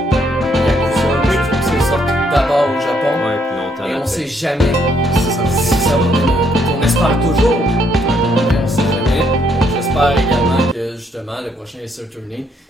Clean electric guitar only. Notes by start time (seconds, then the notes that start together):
Already playing: G4
0.12 C5
0.54 A4
0.68 G4
0.82 A4
0.96 A#4
1.10 C5
1.23 A4
1.52 G4
1.80 A#4
2.08 G4
4.74 C5
4.88 G4
5.16 A4
5.30 G4
5.58 A4
5.72 G4
5.86 A#4
6.13 C5
6.27 A#4
6.55 A4
6.68 A4
6.96 C5
7.10 G4
7.38 A4
7.52 G4
7.80 A4
7.94 G4
8.08 A#4
8.36 C5
8.50 muted clean electric guitar stroke
8.78 A4
8.92 A4
9.20 C5
9.34 G4
9.62 A4
9.76 G4
10.03 A4
10.17 G4
10.31 A#4
10.59 C5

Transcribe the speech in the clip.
Yakuza, des Oui. choses comme ça. Ils sortent d'abord au Japon Ouais, puis longtemps. et on après. sait jamais Si ça va venir. si ici. ça va venir de notre côté. On espère toujours, mais on sait jamais. Donc j'espère également que justement le prochain Acer Tourney